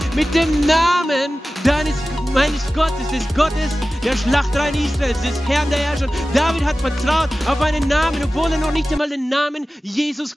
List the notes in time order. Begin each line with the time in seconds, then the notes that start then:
Already playing: riser
0.00 B1 F#3 B3 C#4 D4 B4 C#5 D5 F#5 C#6, kick, snare, closed hi-hat
0.12 snare
0.21 snare, closed hi-hat
0.33 B3 B4 C#5 D5 F#5, snare
0.42 kick, snare, closed hi-hat
0.53 snare
0.63 B3 B4 C#5 D5 G#5, snare, closed hi-hat
0.74 A#5, snare
1.04 A#5
1.15 A#5
1.45 snare
1.56 snare
1.65 F#1 F4 F#4 C#5 F5 G#5 A#5, kick, closed hi-hat, crash, impact
1.76 F#4
1.86 A#4, closed hi-hat
1.97 F#4 C#5 F5 G#5 A#5
2.06 F4, closed hi-hat
2.18 F#4 A#5
2.27 F#4 C#5 F5 G#5 C#6, closed hi-hat
2.38 F4
2.47 A#4, snare, closed hi-hat
2.58 F#4 C#5 F5 G#5 A#5
2.68 A#4, kick, closed hi-hat
2.79 F#4 A#5
2.89 C#5 A#5, closed hi-hat
3.00 F#4 C#5 F5 G#5 A#5
3.09 F#4 G#5, closed hi-hat
3.20 F4, snare
3.30 G#1 G#3 D#4 G#4 B4 F#5 A#5, kick, closed hi-hat
3.41 F#4
3.50 G#4, closed hi-hat
3.61 G#3 G#4 B4 D#5 F#5 G#5
3.71 D#4, closed hi-hat
3.82 F#4 A#5, snare
3.91 G#3 F#4 G#4 B4 F#5 B5, kick, closed hi-hat
4.02 D#4, snare
4.12 G#4, snare, closed hi-hat
4.23 G#3 G#4 B4 D#5 F#5 A#5
4.33 G#4 A#5, kick, closed hi-hat
4.44 F#4 A#5
4.53 B4, kick, closed hi-hat
4.64 C#4 F#4 G#4 B4 D#5 F5
4.74 C#2 G#4, closed hi-hat
4.85 F#4, snare
4.94 C#4 F#4 G#4 B4 D#5 F#5, kick, closed hi-hat
5.05 G#4
5.15 B4, closed hi-hat
5.26 C#4 G#4 B4 D#5 F5 F#5
5.35 F#4, closed hi-hat
5.46 G#4 A#5
5.56 C#4 G#4 B4 D#5 G#5, closed hi-hat
5.67 F#4
5.76 B4, snare, closed hi-hat
5.87 C#4 G#4 B4 D#5 F#5
5.97 B4, kick, closed hi-hat
6.08 G#4 A#5
6.17 C#5 A#5, closed hi-hat
6.28 C#4 G#4 B4 D#5 F5
6.38 G#4, closed hi-hat
6.49 F#4 C#6, snare
6.58 B1 B3 F#4 B4 C#5 D5 F#5 C#6, kick, closed hi-hat
6.70 B4
6.79 C#5, closed hi-hat
6.90 B3 B4 C#5 D5 F#5
7.00 F#4, closed hi-hat
7.11 B4, snare
7.20 B3 B4 C#5 D5 G#5, kick, closed hi-hat
7.31 F#4 A#5, snare
7.41 C#5, snare, closed hi-hat
7.52 B3 B4 C#5 D5 F#5
7.61 C#5 A#5, kick, closed hi-hat
7.72 B3 B4 C#5 D5 A#5 B5
7.82 D5, kick, closed hi-hat
7.93 B4
8.02 B3 B4 C#5 D5 G#5, closed hi-hat
8.13 F#4, snare
8.23 F#1 F4 F#4 C#5 F5 G#5 A#5, kick, closed hi-hat
8.34 F#4
8.43 A#4, closed hi-hat
8.54 F#4 C#5 F5 G#5 A#5
8.64 F4, closed hi-hat
8.75 F#4 A#5
8.84 F#4 C#5 F5 G#5 C#6, closed hi-hat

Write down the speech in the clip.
Mit dem Namen deines, meines Gottes, des Gottes der Schlachtreihen Israels, des Herrn der Herrscher. David David hat vertraut auf einen Namen, obwohl er noch nicht einmal den Namen Jesus